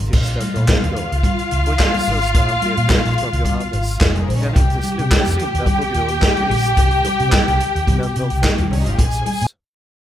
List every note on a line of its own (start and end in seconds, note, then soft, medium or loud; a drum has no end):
0.00 0.11 G#1 medium
0.00 0.12 F4 medium
0.00 closed hi-hat soft
0.13 0.36 A#1 medium
0.13 4.06 F4 medium
0.13 4.05 F5 loud
0.13 kick loud
0.13 crash medium
0.13 muted conga soft
0.27 closed hi-hat soft
0.27 muted conga soft
0.40 closed hi-hat medium
0.40 high conga medium
0.55 0.67 A#2 medium
0.55 closed hi-hat soft
0.68 kick loud
0.68 snare loud
0.68 clap medium
0.68 high conga medium
0.84 0.95 D#2 medium
0.84 closed hi-hat soft
0.84 muted conga soft
0.96 closed hi-hat medium
0.96 low conga medium
1.12 1.22 C#2 medium
1.12 closed hi-hat soft
1.23 kick loud
1.23 closed hi-hat medium
1.23 muted conga soft
1.23 high conga medium
1.23 low conga medium
1.39 closed hi-hat soft
1.39 muted conga soft
1.51 1.75 C#2 medium
1.51 closed hi-hat medium
1.66 closed hi-hat soft
1.79 kick medium
1.79 snare medium
1.79 clap medium
1.79 muted conga soft
1.94 closed hi-hat soft
1.94 muted conga soft
1.94 high conga medium
2.07 2.35 G#1 medium
2.07 open hi-hat medium
2.07 low conga medium
2.22 closed hi-hat soft
2.35 2.58 A#1 medium
2.35 kick loud
2.35 closed hi-hat medium
2.49 closed hi-hat soft
2.49 muted conga soft
2.62 closed hi-hat medium
2.62 high conga medium
2.77 2.88 A#2 medium
2.77 closed hi-hat soft
2.90 kick loud
2.90 snare loud
2.90 clap medium
2.90 muted conga soft
2.90 high conga medium
3.05 3.16 A#1 medium
3.05 snare soft
3.05 closed hi-hat soft
3.05 muted conga soft
3.18 closed hi-hat medium
3.18 low conga medium
3.33 3.43 C#2 medium
3.33 closed hi-hat soft
3.45 kick medium
3.45 closed hi-hat medium
3.45 muted conga soft
3.45 high conga medium
3.45 low conga medium
3.59 closed hi-hat soft
3.59 muted conga soft
3.73 3.96 G#1 medium
3.73 closed hi-hat medium
3.87 closed hi-hat soft
4.01 4.24 F1 medium
4.01 kick loud
4.01 snare loud
4.01 clap medium
4.01 muted conga soft
4.15 4.22 G#3 medium
4.15 4.22 G#4 medium
4.15 closed hi-hat soft
4.15 muted conga soft
4.15 high conga medium
4.22 4.28 A#3 medium
4.22 4.29 A#4 medium
4.28 4.51 A#1 medium
4.28 4.36 C4 medium
4.28 4.36 C5 medium
4.28 open hi-hat medium
4.28 low conga medium
4.36 4.43 C#4 medium
4.36 4.43 C#5 medium
4.42 4.50 D#4 medium
4.42 4.49 D#5 medium
4.42 closed hi-hat soft
4.49 4.56 F4 medium
4.49 4.56 F5 medium
4.55 4.79 C2 medium
4.55 8.62 G4 medium
4.55 8.62 G5 medium
4.55 kick loud
4.55 closed hi-hat medium
4.70 closed hi-hat soft
4.83 closed hi-hat medium
4.83 high conga medium
4.99 5.09 C3 medium
4.99 closed hi-hat soft
5.11 kick loud
5.11 snare loud
5.11 clap medium
5.11 high conga medium
5.27 5.37 F2 medium
5.27 closed hi-hat soft
5.27 muted conga soft
5.39 closed hi-hat medium
5.39 low conga medium
5.54 5.65 D#2 medium
5.54 closed hi-hat soft
5.66 kick medium
5.66 closed hi-hat medium
5.66 muted conga soft
5.66 high conga medium
5.66 low conga medium
5.81 closed hi-hat soft
5.81 muted conga soft
5.94 6.17 D#2 medium
5.94 closed hi-hat soft
6.08 closed hi-hat soft
6.22 kick loud
6.22 snare loud
6.22 clap medium
6.37 closed hi-hat soft
6.37 muted conga soft
6.37 high conga medium
6.49 6.72 A#1 medium
6.49 open hi-hat medium
6.49 low conga medium
6.64 closed hi-hat soft
6.77 7.00 C2 medium
6.77 kick loud
6.77 closed hi-hat medium
6.77 muted conga soft
6.91 closed hi-hat soft
6.91 muted conga soft
7.04 closed hi-hat medium
7.04 high conga medium
7.20 7.31 C3 medium
7.20 closed hi-hat soft
7.32 kick loud
7.32 snare loud
7.32 clap medium
7.32 muted conga soft
7.32 high conga medium
7.48 7.58 C2 medium
7.48 closed hi-hat soft
7.60 closed hi-hat medium
7.60 low conga medium
7.75 7.86 D#2 medium
7.75 closed hi-hat soft
7.87 8.00 C3 medium
7.87 kick medium
7.87 closed hi-hat medium
7.87 muted conga soft
7.87 high conga medium
7.87 low conga medium
8.03 closed hi-hat soft
8.16 8.28 C3 medium
8.16 closed hi-hat medium
8.30 8.42 C2 medium
8.30 closed hi-hat soft
8.44 kick medium
8.44 snare medium
8.44 clap medium
8.44 muted conga soft
8.58 8.69 D#2 medium
8.58 closed hi-hat soft
8.58 muted conga soft
8.58 high conga medium
8.71 8.83 C2 medium
8.71 8.79 C#4 medium
8.71 8.79 C#5 medium
8.71 open hi-hat medium
8.71 low conga medium
8.78 8.86 D#4 medium
8.78 8.86 D#5 medium
8.86 8.97 G#1 medium
8.86 8.92 F4 medium
8.86 8.92 F5 medium
8.86 closed hi-hat soft
8.92 8.99 G4 medium
8.92 8.99 G5 medium
8.98 9.22 A#1 medium
8.98 9.47 G#4 medium
8.98 9.47 G#5 loud
8.98 kick loud
8.98 closed hi-hat medium
9.13 closed hi-hat soft
9.26 closed hi-hat medium
9.26 high conga medium
9.41 9.47 A#2 medium
9.41 closed hi-hat soft